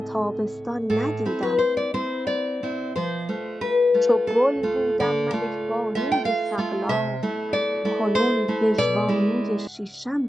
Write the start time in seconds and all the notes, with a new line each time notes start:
Already playing: A2 C4 E4 A4
0.90 A2 A4
1.25 C4 E4
1.43 B4
1.59 C5
1.77 D5
1.94 C4 E4 C5
2.27 D5
2.63 C4 E4
2.96 F3 C5
3.29 A3 F4
3.61 B4
3.94 A3 F4
4.27 A4
4.63 A3 F4
5.00 D3 D5
5.33 A3 F4
5.95 A3 F4 E5
6.12 G5
6.25 F5
6.58 A3 F4
6.89 C3 E5
7.23 A3 E4
7.53 D5
7.85 A3 E4
8.15 C5
8.48 A3 E4
8.78 B2 D5
9.09 G#3 E4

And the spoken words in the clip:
تابستان ندیدم. چو گل بودم ملک بانوی سقلاب کنون دژبانوی شیشم